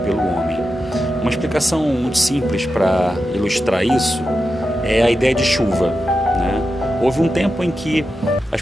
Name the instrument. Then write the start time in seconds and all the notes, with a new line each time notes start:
grand piano
Already playing: D#2 F#3 B3 F#4 B4 D#5
0.18 F#5
0.37 E5
0.57 F#3 B3 F#4
0.92 D#2 D#5
1.32 F#3 B3 F#4
2.06 F#3 B3 F#4
2.42 D#2 B4
2.79 A3 B3 F#4 C5
3.16 B4
3.55 A3 B3 F#4
3.89 D#2 F#5
4.26 A3 B3 F#4 E5
4.63 D#5
5.00 A3 B3 F#4
5.35 E2 D5
5.72 G3 B3 G4 E5
6.08 G5
6.26 F#5
6.47 G3 B3 G4
6.81 B2 E5
7.20 G3 B3 G4
7.92 G3 B3 G4
8.23 G2
8.27 D5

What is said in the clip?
pelo homem. Uma explicação muito simples para ilustrar isso é a ideia de chuva. Né? Houve um tempo em que as